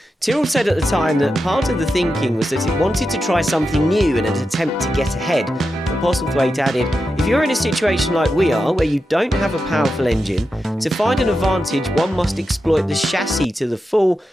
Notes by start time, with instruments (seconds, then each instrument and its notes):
0.29 snare
0.43 snare
0.56 snare
0.70 mid tom
0.82 analog synth bass A1, analog polysynth G3 C4 D4 B4, muted clean electric guitar stroke, kick, closed hi-hat
0.96 clean electric guitar C4 D4 G4
1.08 clean electric guitar C4 D4 A4, closed hi-hat
1.23 analog synth bass A2, muted clean electric guitar stroke
1.35 analog synth bass E2, muted clean electric guitar stroke, snare, clap, closed hi-hat
1.49 clean electric guitar C4 D4 G4
1.61 analog synth bass A1, analog polysynth G3 C4 D4 B4, clean electric guitar C4 D4 G4, kick, closed hi-hat
1.76 muted clean electric guitar stroke
1.88 muted clean electric guitar stroke, kick, closed hi-hat
2.02 analog synth bass A1, clean electric guitar C4 D4 G4
2.15 analog synth bass A2, clean electric guitar C4 D4 G4, closed hi-hat
2.29 muted clean electric guitar stroke
2.41 muted clean electric guitar stroke, snare, clap, closed hi-hat
2.55 analog synth bass G2, analog polysynth G3 C4 D4 A4, clean electric guitar C4 D4 A4
2.67 analog synth bass G1, analog polysynth G3 D4 F4 B4, clean electric guitar B3 F4 G4, kick, closed hi-hat
2.82 analog synth bass F1, muted clean electric guitar stroke
2.94 analog synth bass G1, muted clean electric guitar stroke, kick, closed hi-hat
3.08 clean electric guitar B3 F4 G4
3.21 clean electric guitar B3 F4 A4, closed hi-hat
3.35 analog synth bass G1, muted clean electric guitar stroke
3.47 muted clean electric guitar stroke, snare, clap, closed hi-hat
3.61 analog synth bass G1, clean electric guitar B3 F4 G4
3.74 analog synth bass G2, analog polysynth G3 D4 F4 A4, clean electric guitar B3 F4 G4, kick, closed hi-hat
3.81 analog polysynth B4
3.88 muted clean electric guitar stroke
4.00 muted clean electric guitar stroke, kick, closed hi-hat
4.14 analog synth bass G1, clean electric guitar B3 F4 G4
4.27 analog synth bass G2, clean electric guitar B3 F4 G4, closed hi-hat
4.41 muted clean electric guitar stroke
4.54 muted clean electric guitar stroke, snare, clap, closed hi-hat
4.67 analog polysynth G3 D4 F4 B4, muted clean electric guitar stroke
4.79 analog synth bass C2, analog polysynth G3 C4 E4 B4, clean electric guitar B3 E4 G4, closed hi-hat
4.94 clean electric guitar B3 E4 G4, kick
5.06 muted clean electric guitar stroke, kick, closed hi-hat
5.20 clean electric guitar B3 E4 G4
5.33 clean electric guitar B3 E4 A4, closed hi-hat
5.47 analog synth bass C3, muted clean electric guitar stroke
5.60 analog synth bass E2, muted clean electric guitar stroke, snare, clap, closed hi-hat
5.73 clean electric guitar B3 E4 G4
5.86 analog synth bass C2, analog polysynth G3 C4 E4 B4, clean electric guitar B3 E4 G4, kick, closed hi-hat
6.00 muted clean electric guitar stroke
6.13 muted clean electric guitar stroke, kick, closed hi-hat
6.27 analog synth bass C2, clean electric guitar B3 E4 G4
6.39 analog synth bass C3, clean electric guitar B3 E4 G4, closed hi-hat
6.53 muted clean electric guitar stroke
6.66 muted clean electric guitar stroke, snare, clap, closed hi-hat
6.80 analog synth bass C2, analog polysynth G3 C4 E4 B4, clean electric guitar B3 E4 A4
6.92 analog synth bass C2, clean electric guitar B3 E4 G4, kick, closed hi-hat
7.06 analog synth bass D2, muted clean electric guitar stroke
7.18 analog synth bass E2, analog polysynth G3 D4 E4 B4, kick, closed hi-hat
7.33 clean electric guitar B3 D4 G4
7.45 clean electric guitar B3 D4 A4, closed hi-hat
7.59 analog synth bass E2, muted clean electric guitar stroke
7.72 muted clean electric guitar stroke, snare, clap, closed hi-hat
7.86 analog synth bass E2, clean electric guitar B3 D4 G4
7.98 analog synth bass E3, analog polysynth G3 D4 E4 B4, clean electric guitar B3 D4 G4, kick, closed hi-hat
8.12 muted clean electric guitar stroke
8.25 muted clean electric guitar stroke, kick, closed hi-hat
8.39 analog synth bass E2, clean electric guitar B3 D4 G4
8.51 analog synth bass E3, clean electric guitar B3 D4 G4, closed hi-hat
8.66 muted clean electric guitar stroke
8.79 kick, crash
9.31 analog synth bass A1, analog polysynth G3 C4 D4 B4, clean electric guitar C4 D4 G4, kick, crash
9.45 muted clean electric guitar stroke
9.58 clean electric guitar C4 D4 G4, closed hi-hat
9.72 analog synth bass A2, clean electric guitar C4 D4 G4
9.84 analog synth bass E2, muted clean electric guitar stroke, snare, clap, closed hi-hat
9.98 muted clean electric guitar stroke
10.11 analog synth bass A1, kick, open hi-hat
10.25 muted clean electric guitar stroke
10.38 muted clean electric guitar stroke, kick, closed hi-hat
10.52 analog synth bass A1, muted clean electric guitar stroke
10.65 analog synth bass A2, closed hi-hat
10.78 muted clean electric guitar stroke
10.91 muted clean electric guitar stroke, snare, clap, closed hi-hat
11.05 analog synth bass G2, clean electric guitar C4 D4 G4
11.17 analog synth bass G1, analog polysynth G3 D4 F4 B4, muted clean electric guitar stroke, kick, open hi-hat
11.32 analog synth bass F1, muted clean electric guitar stroke
11.44 analog synth bass G1, clean electric guitar B3 F4 G4, kick, closed hi-hat
11.58 muted clean electric guitar stroke
11.70 clean electric guitar B3 F4 G4, closed hi-hat
11.84 analog synth bass G1, clean electric guitar B3 F4 G4
11.97 muted clean electric guitar stroke, snare, clap, closed hi-hat
12.11 analog synth bass G1, muted clean electric guitar stroke
12.24 analog synth bass G2, kick, open hi-hat
12.38 muted clean electric guitar stroke
12.50 muted clean electric guitar stroke, kick, closed hi-hat
12.64 analog synth bass G1, muted clean electric guitar stroke
12.77 analog synth bass G2, closed hi-hat
12.91 analog polysynth G4 E5, muted clean electric guitar stroke
13.03 analog polysynth F4 D5, muted clean electric guitar stroke, snare, clap, closed hi-hat
13.17 clean electric guitar B3 F4 G4, analog polysynth D4 B4
13.30 analog synth bass C2, analog polysynth G3 C4 E4 B4, muted clean electric guitar stroke, open hi-hat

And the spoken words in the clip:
Tyrrell said at the time that part of the thinking was that it wanted to try something new in an attempt to get ahead. And Postlethwaite added, if you're in a situation like we are, where you don't have a powerful engine, to find an advantage, one must exploit the chassis to the full